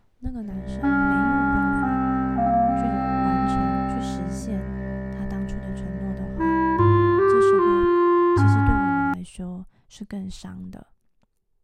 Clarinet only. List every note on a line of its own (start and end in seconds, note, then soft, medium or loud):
0.83 1.85 C#4 medium
1.84 2.39 C4 medium
2.37 2.47 A#3 medium
2.45 2.68 A#3 medium
2.45 2.49 C4 medium
2.66 4.68 C4 medium
6.39 6.76 E4 medium
6.78 7.20 F4 medium
7.18 7.60 G4 medium
7.59 8.39 F4 medium
8.38 9.14 C#4 medium